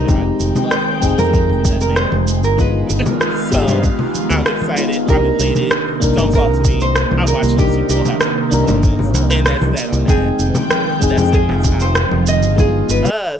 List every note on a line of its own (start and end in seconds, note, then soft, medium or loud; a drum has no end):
0.00 0.10 A#3 medium
0.00 0.10 D4 medium
0.00 0.73 D#4 medium
0.00 0.10 A#4 loud
0.07 0.30 F1 loud
0.07 2.56 D#3 medium
0.07 0.98 G#3 medium
0.07 5.04 G#3 medium
0.07 0.98 C4 medium
0.07 0.99 D#4 medium
0.07 0.99 G4 medium
0.07 2.56 G5 medium
0.07 kick loud
0.07 high conga medium
0.07 shaker soft
0.40 0.50 F1 medium
0.40 shaker medium
0.55 high conga medium
0.55 low conga medium
0.55 shaker soft
0.71 1.18 C5 medium
0.71 cross-stick medium
0.71 shaker soft
1.01 1.13 F1 medium
1.01 2.54 G#3 medium
1.01 2.54 C4 medium
1.01 2.55 D#4 medium
1.01 2.56 G#4 loud
1.01 kick medium
1.01 shaker medium
1.18 1.51 F2 medium
1.18 1.77 A#4 loud
1.18 high conga medium
1.18 low conga medium
1.18 shaker soft
1.34 kick loud
1.34 shaker soft
1.49 2.04 F1 medium
1.65 kick medium
1.65 high conga medium
1.65 shaker medium
1.81 1.96 A#4 medium
1.81 shaker soft
1.96 2.44 C5 medium
1.96 cross-stick medium
1.96 shaker soft
2.12 2.43 F1 medium
2.12 high conga medium
2.28 shaker medium
2.43 2.82 G1 medium
2.43 2.59 A#4 medium
2.43 shaker soft
2.57 5.06 D#3 medium
2.57 3.48 G#3 medium
2.57 3.48 B3 medium
2.57 5.06 B3 medium
2.57 3.49 D#4 medium
2.57 5.06 F4 medium
2.57 3.49 F4 medium
2.57 4.46 B4 medium
2.57 kick loud
2.57 high conga medium
2.57 shaker soft
2.90 3.00 G1 medium
2.90 shaker medium
3.06 high conga medium
3.06 low conga medium
3.06 shaker soft
3.21 cross-stick medium
3.21 shaker soft
3.50 3.63 G1 medium
3.50 4.73 G#3 medium
3.50 4.74 B3 medium
3.50 4.74 D#4 medium
3.50 4.75 G4 loud
3.50 kick medium
3.50 shaker medium
3.68 3.89 G2 medium
3.68 high conga medium
3.68 low conga loud
3.68 shaker soft
3.83 kick loud
3.83 shaker soft
3.99 low conga medium
4.15 high conga medium
4.15 shaker medium
4.30 4.41 D2 medium
4.30 shaker soft
4.46 cross-stick loud
4.46 shaker soft
4.62 high conga medium
4.76 5.04 G#3 medium
4.76 5.05 B3 medium
4.76 5.05 D#4 medium
4.76 5.05 F4 medium
4.76 shaker medium
4.93 shaker soft
5.06 5.30 C2 loud
5.06 10.04 C3 medium
5.06 10.04 D#3 medium
5.06 5.97 A#3 medium
5.06 10.04 A#3 medium
5.06 5.98 D4 medium
5.06 5.99 D#4 medium
5.06 5.99 G4 loud
5.06 5.99 A#4 loud
5.06 kick loud
5.06 high conga medium
5.06 shaker soft
5.39 5.50 C2 medium
5.39 shaker medium
5.55 high conga medium
5.55 low conga medium
5.55 shaker soft
5.71 cross-stick loud
5.71 shaker soft
6.00 6.13 C2 medium
6.00 7.54 A#3 loud
6.00 7.54 D4 medium
6.00 7.55 D#4 medium
6.00 7.56 A#4 loud
6.00 kick medium
6.00 shaker medium
6.17 6.49 G1 medium
6.17 high conga medium
6.17 low conga loud
6.17 shaker soft
6.33 6.81 A#4 loud
6.33 kick loud
6.33 shaker soft
6.49 7.04 C2 medium
6.64 kick loud
6.64 high conga medium
6.64 shaker medium
6.80 7.28 C5 loud
6.80 shaker soft
6.96 cross-stick loud
6.96 shaker soft
7.11 7.33 C2 medium
7.11 high conga loud
7.27 7.59 A#4 loud
7.27 shaker medium
7.43 7.82 C2 medium
7.43 shaker soft
7.56 8.47 A#3 medium
7.56 8.48 D4 medium
7.56 8.49 D#4 medium
7.56 7.89 G4 loud
7.56 8.49 G4 medium
7.56 kick loud
7.56 high conga medium
7.56 shaker soft
7.89 8.00 C2 medium
7.89 9.74 G4 medium
7.89 shaker medium
8.05 high conga medium
8.05 low conga medium
8.05 shaker soft
8.21 cross-stick loud
8.21 shaker soft
8.50 8.63 C2 medium
8.50 10.04 A#3 medium
8.50 10.04 D4 medium
8.50 10.05 D#4 medium
8.50 10.05 A#4 loud
8.50 shaker medium
8.68 9.15 G1 medium
8.68 high conga medium
8.68 low conga loud
8.68 shaker soft
8.83 kick loud
8.83 shaker soft
8.99 low conga medium
9.14 9.54 C2 medium
9.14 high conga medium
9.14 shaker medium
9.30 cross-stick soft
9.30 shaker soft
9.46 cross-stick loud
9.46 shaker soft
9.61 9.72 C2 medium
9.61 high conga loud
9.77 shaker medium
9.92 10.03 C2 medium
9.92 shaker soft
10.06 10.30 F1 loud
10.06 12.56 D#3 medium
10.06 13.10 F3 medium
10.06 10.97 G#3 medium
10.06 10.98 C4 medium
10.06 10.99 D#4 medium
10.06 10.99 G#4 loud
10.06 12.56 G5 medium
10.06 10.99 G5 medium
10.06 kick loud
10.06 high conga medium
10.06 shaker soft
10.39 10.50 F1 medium
10.39 shaker medium
10.55 high conga medium
10.55 low conga loud
10.55 shaker soft
10.71 cross-stick loud
10.71 shaker soft
11.00 11.13 F1 medium
11.00 12.53 G#3 medium
11.00 12.54 C4 medium
11.00 12.55 D#4 medium
11.00 12.55 G#4 loud
11.00 kick medium
11.00 shaker medium
11.17 11.50 F2 medium
11.17 high conga medium
11.17 low conga medium
11.17 shaker soft
11.33 11.81 G#4 medium
11.33 kick loud
11.33 shaker soft
11.49 12.03 F1 loud
11.64 kick loud
11.64 high conga medium
11.64 shaker medium
11.80 12.28 C5 loud
11.80 shaker soft
11.95 cross-stick loud
11.95 shaker soft
12.11 12.42 F1 medium
12.11 high conga loud
12.27 12.60 D#5 loud
12.27 shaker medium
12.42 12.81 G1 medium
12.42 shaker soft
12.56 13.10 D#3 medium
12.56 13.10 G#3 medium
12.56 13.10 B3 medium
12.56 13.10 D#4 medium
12.56 13.10 F4 medium
12.56 12.88 G#4 loud
12.56 kick loud
12.56 high conga medium
12.56 shaker soft
12.89 13.00 G1 medium
12.89 13.10 B4 medium
12.89 shaker medium
13.05 high conga medium
13.05 low conga medium
13.05 shaker soft